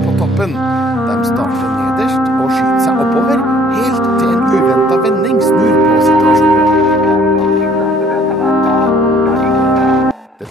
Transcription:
0.00 0.43 C2 medium
0.00 0.44 G2 medium
0.00 0.65 C3 medium
0.44 10.11 C2 medium
0.44 10.11 G2 medium
0.44 0.99 C4 medium
0.44 10.11 D#4 medium
0.73 10.11 G4 medium
0.97 1.40 A#3 medium
1.38 1.49 C#4 medium
1.47 2.45 C4 medium
2.46 2.98 C4 medium
2.96 3.39 A#3 medium
3.36 3.46 C#4 medium
3.36 10.11 C5 medium
3.44 3.94 C4 medium
3.53 10.11 D#5 medium
3.93 4.42 A#3 medium
4.41 5.13 C4 loud
4.53 10.11 G4 medium
5.40 7.81 D#4 loud
8.36 8.88 C4 medium
8.87 9.37 A#3 medium
9.35 10.11 C4 medium

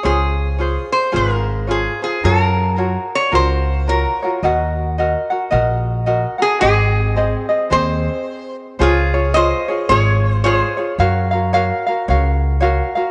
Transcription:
0.03 0.76 C#2 medium
0.03 0.59 F4 medium
0.03 0.59 G#4 medium
0.03 0.92 G#4 medium
0.03 0.59 C5 medium
0.03 0.58 C#5 medium
0.58 1.12 F4 soft
0.58 1.11 G#4 soft
0.58 1.12 C5 medium
0.58 1.11 C#5 soft
0.92 1.12 C5 medium
1.12 1.85 G#1 medium
1.12 1.68 F4 medium
1.12 1.68 G#4 medium
1.12 1.68 C5 medium
1.12 1.67 C#5 medium
1.16 1.70 A#4 medium
1.67 2.02 F4 medium
1.67 2.02 G#4 soft
1.67 2.02 G#4 medium
1.67 2.01 C5 medium
1.67 2.01 C#5 soft
2.02 2.23 F4 soft
2.02 2.24 G#4 soft
2.02 2.23 G#4 medium
2.02 2.23 C5 soft
2.23 2.95 F#2 medium
2.23 2.76 F4 medium
2.23 2.78 F#4 medium
2.23 2.42 A4 medium
2.23 2.76 A#4 medium
2.23 2.76 C#5 medium
2.42 3.15 A#4 medium
2.76 3.31 F4 medium
2.76 3.33 F#4 medium
2.76 3.32 A#4 medium
2.76 3.31 C#5 medium
3.15 3.35 C#5 medium
3.32 4.04 C#2 medium
3.32 3.87 F4 medium
3.32 3.88 F#4 medium
3.32 3.87 A#4 medium
3.32 3.90 C5 medium
3.87 4.21 F4 medium
3.87 4.22 F#4 medium
3.87 4.21 A#4 soft
3.87 4.29 A#4 medium
3.87 4.21 C#5 medium
4.22 4.43 F4 soft
4.22 4.43 F#4 soft
4.22 4.43 C#5 soft
4.43 5.14 D#2 medium
4.43 4.97 F#4 medium
4.43 4.98 A#4 medium
4.43 4.98 D#5 medium
4.43 4.99 F#5 medium
4.98 5.30 F#4 medium
4.98 5.30 A#4 medium
4.98 5.31 D#5 medium
4.98 5.29 F#5 medium
5.30 5.50 F#4 soft
5.30 5.51 A#4 soft
5.30 5.51 F#5 soft
5.51 6.23 A#1 medium
5.51 6.05 F#4 medium
5.51 6.06 A#4 medium
5.51 6.06 D#5 medium
5.51 6.06 F#5 medium
6.06 6.38 F#4 medium
6.06 6.38 A#4 medium
6.06 6.40 D#5 medium
6.06 6.37 F#5 medium
6.38 6.60 F#4 soft
6.38 6.60 G#4 medium
6.38 6.61 A#4 soft
6.38 6.61 F#5 soft
6.60 7.33 G#1 medium
6.60 7.17 C4 medium
6.60 7.45 G#4 loud
6.60 7.16 G#4 medium
6.60 7.15 C5 medium
6.60 7.16 D#5 medium
7.16 7.49 C4 medium
7.16 7.48 G#4 medium
7.16 7.49 C5 medium
7.16 7.48 D#5 medium
7.49 7.70 C4 soft
7.49 7.70 G#4 soft
7.49 7.71 D#5 soft
7.70 8.06 D#2 medium
7.70 8.76 C4 medium
7.70 8.76 G#4 medium
7.70 8.76 C5 medium
7.70 8.56 C5 medium
7.70 8.26 D#5 medium
8.79 9.51 C#2 medium
8.79 9.14 F4 medium
8.79 9.32 F4 medium
8.79 9.13 G#4 medium
8.79 9.36 G#4 medium
8.79 9.13 C5 medium
8.79 9.13 C#5 medium
9.14 9.35 F4 soft
9.14 9.35 G#4 soft
9.14 9.35 C#5 medium
9.34 9.69 F4 medium
9.34 9.68 G#4 medium
9.34 9.68 C5 medium
9.34 9.87 C5 medium
9.34 9.67 C#5 medium
9.34 9.91 D#5 medium
9.68 9.89 F4 soft
9.68 9.90 G#4 soft
9.68 9.90 C#5 soft
9.89 10.60 G#1 medium
9.89 10.45 F4 medium
9.89 10.44 G#4 medium
9.89 10.41 G#4 medium
9.89 10.30 C#5 medium
9.89 10.45 C#5 medium
10.30 10.44 C5 medium
10.44 10.78 F4 medium
10.44 10.77 G#4 medium
10.44 10.86 G#4 medium
10.44 10.85 C5 medium
10.44 10.77 C5 medium
10.44 10.76 C#5 medium
10.77 10.99 F4 soft
10.77 10.99 G#4 soft
10.77 10.98 C#5 soft
10.99 11.70 F#2 medium
10.99 11.32 F#4 medium
10.99 11.31 A#4 medium
10.99 11.32 C#5 medium
10.99 11.30 F5 medium
11.31 11.53 F#4 soft
11.31 11.53 A#4 medium
11.31 11.53 F5 medium
11.53 11.87 F#4 medium
11.53 11.87 A#4 medium
11.53 11.86 C#5 medium
11.53 11.85 F5 medium
11.87 12.08 F#4 soft
11.87 12.09 A#4 medium
11.87 12.08 F5 medium
12.08 12.79 C#2 medium
12.08 12.61 F#4 medium
12.08 12.62 A#4 medium
12.08 12.59 C#5 medium
12.08 12.61 F5 medium
12.60 12.95 F#4 medium
12.60 12.95 A#4 medium
12.60 12.95 C#5 medium
12.60 12.94 F5 medium
12.95 13.10 F#4 soft
12.95 13.10 A#4 medium
12.95 13.10 F5 medium

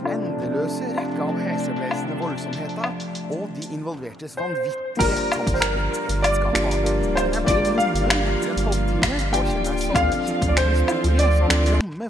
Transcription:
0.02 3.73 C3 medium
0.02 3.73 F3 medium
0.02 3.72 A3 medium
0.02 3.75 C4 medium
0.02 3.75 D4 medium
0.02 3.72 D4 medium
0.02 3.76 F4 medium
0.02 3.76 A4 medium
0.02 open hi-hat soft
0.02 low woodblock medium
0.06 3.77 D5 medium
0.06 shaker medium
0.22 open hi-hat soft
0.22 shaker soft
0.53 open hi-hat soft
0.53 shaker medium
0.68 open hi-hat soft
0.68 shaker medium
0.84 shaker soft
0.98 low woodblock medium
1.14 open hi-hat soft
1.14 shaker medium
1.29 open hi-hat soft
1.29 shaker medium
1.46 shaker soft
1.60 open hi-hat soft
1.76 open hi-hat soft
1.76 shaker medium
1.91 open hi-hat soft
1.91 low woodblock medium
1.91 shaker soft
2.08 shaker soft
2.22 open hi-hat soft
2.38 open hi-hat soft
2.38 shaker medium
2.53 open hi-hat soft
2.53 shaker medium
2.69 open hi-hat soft
2.69 shaker soft
2.84 low woodblock medium
3.00 open hi-hat soft
3.00 shaker medium
3.15 open hi-hat soft
3.15 shaker soft
3.32 shaker soft
3.62 open hi-hat soft
3.62 shaker medium
4.37 5.01 C5 medium
4.97 5.13 G1 medium
4.97 11.81 F3 medium
4.97 9.91 G3 medium
4.97 6.50 A#3 medium
4.97 9.91 A#3 medium
4.97 6.50 D4 medium
4.97 6.51 F4 medium
4.97 11.81 F4 medium
4.97 6.51 G4 medium
4.97 5.56 A#4 medium
4.97 kick loud
4.97 open hi-hat medium
4.97 crash loud
5.01 6.52 D5 medium
5.01 shaker soft
5.17 open hi-hat soft
5.17 shaker soft
5.32 low woodblock medium
5.32 shaker medium
5.47 5.88 G1 medium
5.47 kick loud
5.47 open hi-hat soft
5.47 shaker soft
5.54 5.61 C5 medium
5.60 6.25 A#4 medium
5.60 finger snap medium
5.60 open hi-hat medium
5.60 shaker soft
5.94 shaker medium
6.09 6.50 G1 loud
6.09 open hi-hat soft
6.09 shaker soft
6.22 7.19 D5 loud
6.22 open hi-hat medium
6.22 low woodblock medium
6.22 shaker soft
6.53 7.03 G1 medium
6.53 6.81 A#3 medium
6.53 6.81 D4 medium
6.53 6.82 F4 medium
6.53 6.82 G4 medium
6.53 6.82 D5 medium
6.53 finger snap medium
6.53 open hi-hat medium
6.53 shaker medium
6.71 open hi-hat soft
6.71 shaker soft
6.84 7.43 A#3 medium
6.84 7.43 D4 medium
6.84 7.43 F4 medium
6.84 7.44 G4 medium
6.84 7.44 D5 medium
6.84 open hi-hat medium
6.84 shaker soft
7.01 7.43 D1 medium
7.01 shaker soft
7.15 7.23 C5 medium
7.15 open hi-hat soft
7.15 low woodblock medium
7.15 shaker medium
7.33 open hi-hat soft
7.33 shaker soft
7.45 7.60 G1 loud
7.45 9.28 A#3 medium
7.45 9.29 D4 medium
7.45 9.29 F4 medium
7.45 9.30 G4 medium
7.45 7.76 D5 loud
7.45 kick loud
7.45 open hi-hat medium
7.49 9.30 D5 loud
7.49 shaker soft
7.65 open hi-hat soft
7.65 shaker soft
7.78 9.37 F5 loud
7.78 shaker medium
7.94 8.36 G1 medium
7.94 open hi-hat soft
7.94 shaker soft
8.10 finger snap medium
8.10 open hi-hat medium
8.10 low woodblock medium
8.10 shaker soft
8.42 shaker medium
8.56 8.98 G1 loud
8.56 open hi-hat soft
8.56 shaker soft
8.72 open hi-hat medium
8.72 shaker soft
9.02 9.51 G1 medium
9.02 finger snap medium
9.02 kick loud
9.02 open hi-hat medium
9.02 low woodblock medium
9.02 shaker medium
9.19 open hi-hat soft
9.19 shaker soft
9.32 9.90 A#3 medium
9.32 9.91 D4 medium
9.32 9.91 F4 medium
9.32 9.91 G4 medium
9.32 9.92 D5 medium
9.32 9.96 G5 loud
9.32 open hi-hat medium
9.32 shaker soft
9.49 9.90 D1 medium
9.49 shaker soft
9.64 open hi-hat soft
9.64 shaker medium
9.81 open hi-hat soft
9.81 shaker soft
9.92 10.08 D2 medium
9.92 11.45 C4 medium
9.92 11.81 C4 medium
9.92 11.45 D4 medium
9.92 11.46 F4 medium
9.92 11.47 A4 medium
9.92 10.52 F5 loud
9.92 kick loud
9.92 open hi-hat medium
9.92 low woodblock medium
9.97 11.47 D5 medium
9.97 shaker soft
10.12 open hi-hat soft
10.12 shaker soft
10.27 shaker medium
10.42 10.83 D2 loud
10.42 kick loud
10.42 open hi-hat soft
10.42 shaker soft
10.48 10.56 D5 medium
10.57 11.21 C5 loud
10.57 finger snap medium
10.57 open hi-hat medium
10.57 shaker soft
10.88 low woodblock medium
10.88 shaker medium
11.04 11.45 D2 loud
11.04 open hi-hat soft
11.04 shaker soft
11.19 11.76 D5 medium
11.19 open hi-hat medium
11.19 shaker soft
11.48 11.81 D2 medium
11.48 11.76 C4 medium
11.48 11.76 D4 medium
11.48 11.77 F4 medium
11.48 11.77 A4 medium
11.48 11.77 D5 loud
11.48 finger snap medium
11.48 open hi-hat soft
11.48 shaker medium
11.66 open hi-hat soft
11.66 shaker soft

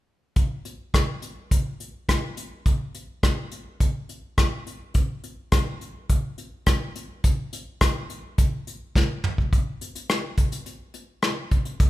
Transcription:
0.36 kick medium
0.36 closed hi-hat medium
0.65 closed hi-hat soft
0.94 kick medium
0.94 cross-stick medium
0.94 closed hi-hat medium
1.22 closed hi-hat medium
1.51 kick medium
1.51 closed hi-hat medium
1.80 closed hi-hat soft
2.09 kick medium
2.09 cross-stick medium
2.09 closed hi-hat medium
2.37 closed hi-hat medium
2.66 kick medium
2.66 closed hi-hat medium
2.95 closed hi-hat medium
3.23 kick medium
3.23 cross-stick medium
3.23 closed hi-hat medium
3.52 closed hi-hat soft
3.80 kick medium
3.80 closed hi-hat medium
4.09 closed hi-hat soft
4.38 kick medium
4.38 cross-stick medium
4.38 closed hi-hat medium
4.67 closed hi-hat medium
4.94 kick medium
4.94 closed hi-hat medium
5.24 closed hi-hat medium
5.52 kick medium
5.52 cross-stick medium
5.52 closed hi-hat medium
5.81 closed hi-hat soft
6.09 kick medium
6.09 closed hi-hat medium
6.38 closed hi-hat medium
6.66 kick medium
6.66 cross-stick medium
6.66 closed hi-hat medium
6.96 closed hi-hat medium
7.24 kick medium
7.24 closed hi-hat medium
7.53 closed hi-hat medium
7.81 kick medium
7.81 cross-stick medium
7.81 closed hi-hat medium
8.10 closed hi-hat medium
8.38 kick medium
8.38 closed hi-hat medium
8.67 closed hi-hat soft
8.95 kick medium
8.95 snare soft
9.24 mid tom medium
9.38 kick medium
9.53 kick medium
9.53 closed hi-hat soft
9.81 closed hi-hat medium
9.95 closed hi-hat medium
10.09 cross-stick medium
10.09 closed hi-hat medium
10.37 kick medium
10.37 closed hi-hat medium
10.52 closed hi-hat medium
10.66 closed hi-hat medium
10.94 closed hi-hat soft
11.22 cross-stick medium
11.22 closed hi-hat medium
11.51 kick medium
11.51 closed hi-hat medium
11.65 closed hi-hat soft
11.80 kick medium
11.80 closed hi-hat medium

